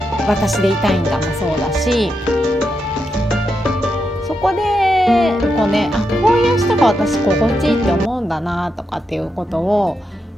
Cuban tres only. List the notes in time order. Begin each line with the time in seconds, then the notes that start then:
0.01 A4
0.36 D5
0.70 A4
1.05 G4
1.22 D4
1.57 G4
1.75 D4
2.10 G4
2.44 D5
2.79 A4
3.14 D5
3.49 A4
3.84 G4
5.58 A4
5.92 D5
6.27 A4
6.61 G4
6.78 D4
7.13 G4
7.30 D4
7.65 G4
8.00 D5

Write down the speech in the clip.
私でいたいんだもそうだしそこでこうねあこういう人が私心地いいって思うんだなとかっていうことを